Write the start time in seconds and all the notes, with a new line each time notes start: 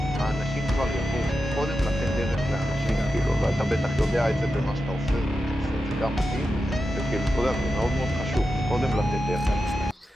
Already playing: G#1 C#2 G#2 C#3 F#5
0.15 E5, floor tom
0.68 C#1 C#2 G#2 C#3, kick, floor tom
1.24 floor tom
1.29 C#5
1.52 floor tom
1.79 F#1 C#5, kick, snare
2.07 floor tom, mid tom
2.34 E5, floor tom
2.62 floor tom
2.89 G#1, kick, floor tom
3.17 floor tom
3.44 mid tom
3.72 mid tom
3.98 B1, kick, snare, mid tom
4.54 floor tom
5.06 C#1 C#2 G#2 C#3, kick, floor tom
5.64 floor tom
5.91 floor tom
6.18 C#1 F#5, kick, snare
6.45 floor tom, mid tom
6.72 E5, floor tom
7.00 floor tom
7.27 C#1, kick, floor tom
7.54 floor tom
7.82 floor tom, mid tom
8.10 mid tom
8.34 G#1 F#5, kick, mid tom
8.90 G#5, floor tom
9.46 C#1 C#2 G#2 C#3, kick, floor tom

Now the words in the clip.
האנשים כבר יבואו. קודם לתת ערך לאנשים, לגמרי. כאילו, ואתה בטח יודע את זה במה שאתה עושה, אתה עושה את זה גם מדהים, וכאילו, אתה יודע, זה מאוד מאוד חשוב, קודם לתת ערך. חד משמעית.